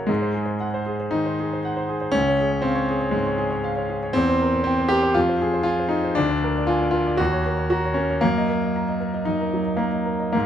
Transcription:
Already playing: F#2 C#3 F#3 A#3 C4 A#4 C#5 F#5
0.07 G#2 G#3
0.22 C5
0.34 G#4
0.45 C5
0.60 F#5
0.74 C5
0.86 G#4
1.00 C5
1.11 D#3 D#4
1.26 C5
1.40 G#4
1.53 C5
1.65 F#5
1.77 C5
1.89 G#4
2.01 C5
2.12 C#2 C#4
2.28 C#5
2.40 G#4
2.62 C4 F5
2.75 C#5
2.89 G#4
3.01 C#5
3.11 G#2 G#3
3.26 C#5
3.38 G#4
3.50 C#5
3.64 F5
3.77 C#5
3.90 G#4
4.03 C#5
4.13 E2 C4
4.29 C5
4.42 A#4
4.53 C5
4.64 C4 G5
4.78 C5
4.88 G4 A#4
5.03 C5
5.14 F2 F4
5.29 C5
5.42 G#4
5.54 C5
5.63 F4 G#5
5.79 C5
5.89 D#4 G#4
6.04 C5
6.15 D2 D4
6.31 D5
6.44 A#4
6.58 D5
6.67 F4 G#5
6.81 D5
6.91 F4 A#4
7.07 D5
7.17 D#2 F#4
7.33 C#5
7.46 A#4
7.59 C#5
7.70 F#4 A#5
7.85 C#5
7.94 C#4 A#4
8.10 C#5
8.21 F#2 A#3
8.38 D#5
8.50 A#4
8.63 D#5
8.76 A#5
8.89 D#5
9.00 A#4
9.14 D#5
9.25 F#2 D#4
9.41 A#4
9.54 F#3
9.66 D#5
9.77 A#3 A#5
9.92 D#5
10.06 A#4
10.20 D#5
10.32 G#2 A#3

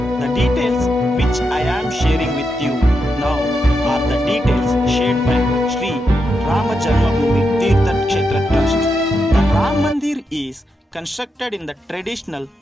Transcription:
Already playing: B3 B4 D5 F#5
0.17 B2 D3 B3
0.37 B1 B2 F#3 D4, taiko
0.59 B2 D3 B3
0.78 B1 B2 D3 F#3
0.99 B2 D3 B3
1.18 B1 B2 F#3 D4 F#4 F#5, taiko
1.40 B2 D3 B3
1.59 B1 B2 D3 F#3
1.81 B2 D3 B3
2.00 B1 B2 F#3 D4 E4 E5, taiko
2.20 B2 D3 B3
2.61 B2 D3 B3
2.80 B1 B2 F#3 B3 D4 B4 D5 F#5, taiko
3.01 B2 D3 B3
3.20 B1 B2 D3 F#3
3.42 B2 D3 B3
3.63 B1 B2 F#3 D4, taiko
3.84 B2 D3 B3
4.04 B1 B2 D3 F#3
4.25 B2 D3 B3
4.44 B1 B2 F#3 B3 D4 B4, taiko
4.65 B2 D3 B3
4.85 B1 B2 D3 F#3
5.06 B2 D3 B3
5.25 B1 B2 F#3 D4, taiko
5.47 B2 D3 B3
5.88 B2 D3 B3
6.07 G1 G2 G3 A#3 D4 G4 A#4 D5 G5, taiko
6.28 G2 D3 A#3, taiko low-mid
6.48 G1 G2 D3 G3
6.69 G2 D3 A#3
6.88 G1 G2 G3 D4, taiko
7.10 G2 D3 A#3
7.29 G1 G2 D3 G3
7.50 G2 D3 A#3
7.69 G1 G2 G3 D4 G4 G5, taiko
7.89 G2 D3 A#3
8.10 G1 G2 D3 G3
8.31 G2 D3 A#3, taiko low-mid
8.50 G1 G2 G3 D4 E4 E5, taiko
8.71 G2 D3 A#3
9.12 G2 D3 A#3, taiko low-mid
9.31 G1 G2 G3 D4 G4 D5 G5, taiko
9.51 G2 D3 A#3, taiko low-mid
9.72 G1 G2 D3 G3

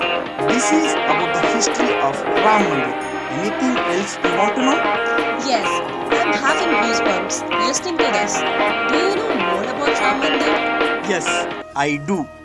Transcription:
Already playing: F3 C4 D#4
0.02 F1 F3 G4, kick, ride, riser
0.15 ride
0.26 kick, ride
0.39 D#4 F4 G#4, ride
0.49 A#3, snare, ride
0.62 G#3
0.72 F1 D#4 F4 G#4, ride, high conga
0.85 D#3, low conga
0.96 A#3, ride
1.09 G#3, snare
1.19 A#3, kick, ride
1.43 F1 A#3 D#4 F4 G#4, snare, ride
1.67 snare, ride
1.79 D#4 F4 G#4, snare, ride
1.90 F3, kick, ride
2.13 kick, ride, high conga
2.26 D#4 F4 G#4, kick
2.37 A#3, snare, ride
2.49 G#3
2.59 F1 D#4 F4 G#4, snare, ride, high conga
2.73 D#3, low conga
3.77 F1 F3 C4 D#4 G#4, kick, crash, ride
3.90 ride
4.01 kick, ride
4.14 ride
4.24 A#3, snare, ride
4.37 G#3
4.48 F1, ride, high conga
4.61 D#3, low conga
4.71 A#3, ride
4.84 G#3, snare
4.95 A#3, kick, ride
5.18 F1 A#3, snare, ride
5.42 kick, ride
5.55 snare
5.65 F3, kick, ride
5.89 kick, ride
6.01 kick
6.12 A#3, snare, ride
6.24 G#3
6.35 F1, kick, ride, high conga
6.48 D#3, snare, low conga
6.59 A#3, ride
6.72 G#3, snare
6.82 D#1 A#3, open hi-hat
7.06 A#3, snare, ride
7.29 ride
7.53 F1 F3 G4, kick, ride
7.66 ride
7.76 kick, ride
7.89 ride
7.99 A#3, snare, ride
8.12 G#3
8.23 F1, ride, high conga
8.35 D#3, low conga
8.46 A#3, ride
8.59 G#3, snare
8.70 A#3, kick, ride
8.93 F1 A#3, snare, ride
9.17 kick, ride
9.30 snare
9.40 F3, kick, ride
9.64 kick, ride
9.76 kick
9.87 A#3, snare, ride
9.99 G#3
10.10 F1, kick, ride, high conga
10.23 D#3, snare, low conga
10.34 A#3, snare, ride
10.40 snare, ride
10.46 G#3, snare, ride
10.52 snare, ride
10.57 D#1 A#3, open hi-hat
10.80 A#3, snare, ride
11.04 ride
11.27 F1 F3 G#4, kick, ride
11.40 ride
11.51 kick, ride

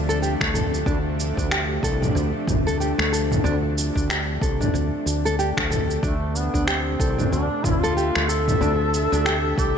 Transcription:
Already playing: D2 C3 F3 A3 D4
0.09 A4, cabasa
0.22 G4, cabasa
0.41 D2 A3, finger snap, kick
0.54 A4, mid tom, cabasa
0.74 cabasa
0.86 D2 D4, kick, cabasa
1.20 cabasa
1.37 D2 D4, kick, cabasa
1.51 G4, finger snap, cabasa
1.83 C2 A4, kick, cabasa
2.02 D4, mid tom, cabasa
2.15 D2, cabasa
2.47 D2, kick, mid tom, cabasa
2.67 A4, cabasa
2.80 G4, cabasa
2.98 D2 A3, finger snap
3.13 A4, cabasa
3.32 mid tom, cabasa
3.44 D2 D4, cabasa
3.78 cabasa
3.95 D2 D4, kick, cabasa
4.09 G4, finger snap, cabasa
4.41 C2 A4, kick, cabasa
4.60 D4, mid tom, cabasa
4.74 D2, cabasa
5.06 D2, cabasa
5.25 A4, cabasa
5.39 G4, cabasa
5.57 D2 A3, finger snap, kick
5.71 A4, mid tom, cabasa
5.91 cabasa
6.03 D2 A3 D4 E5, kick, cabasa
6.35 B3, cabasa
6.54 D2 D4, kick, cabasa
6.67 C4 G4, finger snap, cabasa
7.00 C2 A4, kick, cabasa
7.19 D4, mid tom, cabasa
7.32 D2 D4, cabasa
7.64 D2 F4, kick, mid tom, cabasa
7.72 E4
7.80 F4 A4
7.84 cabasa
7.97 G4, cabasa
8.15 D2 A3, finger snap
8.28 A4, cabasa
8.48 mid tom, cabasa
8.61 D2 D4, cabasa
8.94 cabasa
9.12 D2 D4, cabasa
9.25 G4, finger snap, cabasa
9.57 C2 G4 A4, kick, cabasa

